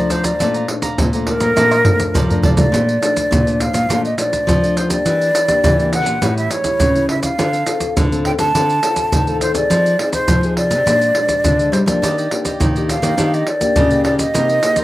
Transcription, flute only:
0.00 0.13 D5 medium
0.11 0.27 C5 medium
0.25 0.69 D5 medium
1.27 2.39 A#4 loud
2.44 2.50 D5 medium
2.58 3.62 D5 medium
3.61 4.04 F5 medium
4.05 4.18 D#5 medium
4.20 4.78 D5 medium
4.77 4.92 C5 medium
4.91 5.92 D5 loud
5.94 6.34 F#5 medium
6.38 6.53 E5 medium
6.51 7.09 C#5 medium
7.10 7.23 E5 medium
7.23 7.94 F5 medium
8.26 8.32 G5 medium
8.39 9.37 A5 loud
9.41 9.55 C5 medium
9.55 10.09 D5 medium
10.13 10.54 C5 medium
10.58 11.74 D5 loud
11.73 11.86 C5 medium
11.87 12.58 D5 medium
12.89 13.36 F5 medium
13.34 13.49 D#5 medium
13.48 14.04 D5 medium
14.05 14.18 D5 medium
14.18 14.84 D#5 medium

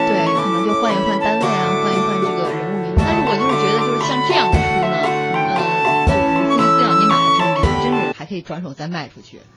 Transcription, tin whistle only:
0.00 0.28 A5 loud
0.27 0.40 C#6 medium
0.39 0.67 D6 medium
0.67 0.92 D6 medium
0.90 1.19 B5 loud
1.21 1.45 A5 medium
1.43 2.46 D6 medium
2.98 3.36 A5 medium
3.39 3.52 C#6 medium
3.50 3.79 D6 medium
3.80 4.03 D6 medium
4.01 4.31 B5 medium
4.32 4.56 A5 medium
4.55 4.84 F#5 loud
4.83 5.07 E5 medium
5.06 5.37 F#5 medium
5.36 5.60 G5 medium
5.58 6.09 A5 loud
6.10 6.47 A5 loud
6.50 6.58 C#6 medium
6.59 6.87 E6 medium
6.89 7.11 E6 loud
7.10 7.41 C#6 loud
7.40 7.58 A5 loud
7.56 7.65 C#6 medium
7.63 7.91 B5 loud
7.92 8.13 A5 medium

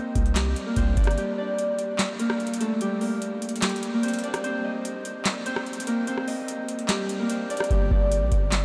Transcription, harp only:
0.00 0.67 A#3 medium
0.00 0.77 C4 medium
0.00 1.03 D#4 medium
0.00 0.66 A#4 medium
0.00 0.77 C5 medium
0.00 1.03 D#5 medium
0.36 1.17 G3 medium
0.36 1.17 G4 medium
0.66 2.20 A#3 medium
0.66 2.19 A#4 medium
0.77 3.78 C4 medium
0.77 2.75 C5 medium
0.97 1.38 D4 medium
0.97 1.38 D5 medium
1.18 2.81 G3 medium
1.18 2.81 G4 medium
1.38 4.19 D4 medium
1.38 3.23 D5 medium
2.20 2.67 A#3 medium
2.20 2.67 A#4 medium
2.61 3.07 A3 medium
2.61 3.07 A4 medium
2.81 3.62 G3 medium
2.81 3.62 G4 medium
3.01 3.94 A#3 medium
3.01 3.93 A#4 medium
3.63 4.49 G3 medium
3.63 5.98 G4 medium
3.93 5.87 A#3 medium
3.93 5.87 A#4 medium
4.03 4.44 C4 medium
4.03 4.43 C5 medium
4.23 4.70 D4 medium
4.23 4.70 D5 medium
4.44 5.47 C4 medium
4.44 5.46 C5 medium
4.64 6.28 D#4 medium
4.64 6.27 D#5 medium
5.46 6.08 C4 medium
5.46 6.07 C5 medium
5.87 7.20 A#3 medium
5.87 7.19 A#4 medium
6.08 7.30 C4 medium
6.08 7.30 C5 medium
6.28 7.56 D#4 medium
6.28 7.56 D#5 medium
6.89 7.71 G3 medium
6.89 7.71 G4 medium
7.20 8.65 A#3 medium
7.20 8.65 A#4 medium
7.30 8.65 C4 medium
7.30 8.65 C5 medium
7.50 7.92 D4 medium
7.50 7.91 D5 medium
7.71 8.65 G3 medium
7.71 8.65 G4 medium
7.91 8.65 D4 medium
7.91 8.65 D5 medium

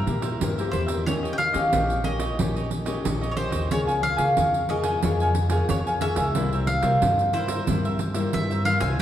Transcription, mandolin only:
0.00 0.71 A#4 medium
0.72 0.81 C5 medium
1.06 1.14 C#5 medium
1.33 1.38 G5 medium
1.38 2.07 F5 loud
2.04 2.68 D#5 medium
3.31 3.36 C#5 medium
3.37 3.71 C5 loud
3.72 3.80 C#5 loud
4.03 4.72 F5 loud
4.70 5.32 D#5 medium
5.70 5.79 C#5 medium
6.02 6.64 E5 loud
6.67 7.36 F5 loud
7.34 8.29 C5 medium
8.34 8.65 E5 medium
8.65 8.80 F5 loud
8.80 8.97 G#5 medium

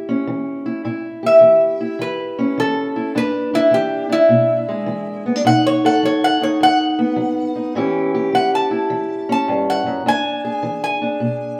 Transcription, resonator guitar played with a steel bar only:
1.26 1.99 E5 medium
2.01 2.56 B4 medium
2.60 3.14 A4 medium
3.18 3.53 B4 loud
3.55 3.73 E4 medium
3.74 4.10 G4 medium
4.12 5.23 E4 medium
5.47 5.64 F#5 loud
5.67 5.84 C#5 medium
5.86 6.03 F#5 medium
6.05 6.22 C#5 medium
6.24 6.41 F#5 loud
6.43 6.61 C#5 medium
6.63 7.73 F#5 loud
8.35 8.52 F#5 medium
8.55 9.28 A5 medium
9.32 9.67 A5 medium
9.70 10.05 F#5 medium
10.08 10.81 G#5 loud
10.84 11.60 G#5 medium

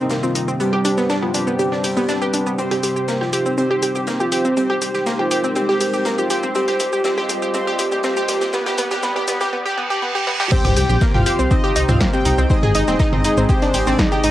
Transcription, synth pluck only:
0.10 0.19 A#3 medium
0.23 0.32 C4 medium
0.35 0.48 D#4 medium
0.48 0.53 C4 medium
0.60 0.69 B3 medium
0.73 0.84 G4 loud
0.85 0.90 D4 loud
0.98 1.09 B3 loud
1.10 1.22 D4 loud
1.23 1.31 B3 medium
1.34 1.47 D4 medium
1.47 1.52 B3 medium
1.59 1.71 G4 medium
1.72 1.77 D4 medium
1.84 1.96 G4 medium
1.97 2.08 B3 loud
2.09 2.21 D4 loud
2.22 2.33 G4 loud
2.34 2.46 D4 medium
2.47 2.52 B3 medium
2.58 2.67 C4 medium
2.71 2.82 G4 medium
2.83 2.95 G4 medium
2.96 3.01 G4 medium
3.08 3.17 A#3 medium
3.21 3.29 G4 medium
3.33 3.42 G4 medium
3.46 3.51 C4 medium
3.58 3.67 C4 medium
3.71 3.81 G4 loud
3.83 3.94 G4 medium
3.95 4.00 G4 medium
4.07 4.16 A#3 medium
4.20 4.28 G4 medium
4.32 4.41 G4 loud
4.45 4.50 C4 medium
4.57 4.66 C4 medium
4.70 4.81 G4 loud
4.82 4.93 G4 medium
4.95 5.00 G4 medium
5.06 5.15 A#3 medium
5.19 5.28 G4 medium
5.31 5.40 G4 loud
5.44 5.49 C4 medium
5.56 5.65 C4 medium
5.69 5.80 G4 loud
5.81 5.92 G4 medium
5.94 5.99 G4 medium
6.06 6.15 A#3 medium
6.18 6.27 G4 medium
6.30 6.39 G4 loud
6.43 6.48 C4 medium
6.55 6.64 C4 medium
6.68 6.79 G4 loud
6.80 6.92 G4 medium
6.93 6.98 G4 medium
7.05 7.14 C4 medium
7.18 7.28 G4 loud
7.29 7.41 G4 medium
7.42 7.47 G4 medium
7.54 7.63 C4 medium
7.67 7.78 G4 loud
7.79 7.91 G4 medium
7.92 7.97 G4 medium
8.04 8.13 C4 medium
8.17 8.28 G4 loud
8.29 8.40 G4 medium
8.42 8.47 G4 medium
8.54 8.63 B3 medium
8.66 8.76 G4 loud
8.78 8.87 B3 medium
8.91 9.01 G4 loud
9.03 9.12 B3 medium
9.16 9.26 G4 loud
9.28 9.37 B3 medium
9.41 9.51 G4 loud
9.53 9.62 B3 medium
9.66 9.76 G4 loud
9.78 9.87 B3 medium
9.90 10.00 G4 loud
10.02 10.11 B3 medium
10.15 10.25 G4 loud
10.27 10.36 B3 medium
10.40 10.50 G4 loud
10.52 10.61 C4 medium
10.52 10.61 C5 medium
10.65 10.75 G4 loud
10.65 10.75 G5 medium
10.77 10.88 G4 medium
10.77 10.88 G5 medium
10.89 10.94 G4 medium
10.89 10.94 G5 medium
11.01 11.10 A#3 medium
11.01 11.10 A#4 medium
11.14 11.23 G4 medium
11.14 11.23 G5 medium
11.26 11.35 G4 loud
11.26 11.35 G5 medium
11.39 11.44 C4 medium
11.39 11.44 C5 medium
11.51 11.60 C4 medium
11.51 11.60 C5 medium
11.64 11.75 G4 loud
11.64 11.75 G5 medium
11.76 11.81 D#4 loud
11.76 11.81 D#5 medium
11.89 12.00 C4 loud
11.89 12.00 C5 medium
12.01 12.10 A#3 medium
12.01 12.10 A#4 medium
12.13 12.22 C4 medium
12.13 12.22 C5 medium
12.25 12.38 D#4 medium
12.25 12.38 D#5 medium
12.38 12.43 C4 medium
12.38 12.43 C5 medium
12.50 12.59 C4 medium
12.50 12.59 C5 medium
12.63 12.74 G#4 loud
12.63 12.74 G#5 medium
12.75 12.80 D#4 loud
12.75 12.80 D#5 medium
12.88 12.99 C4 loud
12.88 12.99 C5 medium
13.00 13.12 D#4 loud
13.00 13.12 D#5 medium
13.13 13.21 C4 medium
13.13 13.21 C5 medium
13.25 13.37 D#4 medium
13.25 13.37 D#5 medium
13.38 13.43 C4 medium
13.38 13.43 C5 medium
13.50 13.62 G4 medium
13.50 13.62 G5 medium
13.62 13.67 D4 medium
13.62 13.67 D5 medium
13.74 13.87 G4 medium
13.74 13.86 G5 medium
13.87 13.98 C4 loud
13.87 13.98 C5 medium
13.99 14.11 D#4 loud
13.99 14.11 D#5 medium
14.12 14.23 G4 loud
14.12 14.23 G5 medium
14.24 14.30 D#4 medium
14.24 14.30 D#5 medium

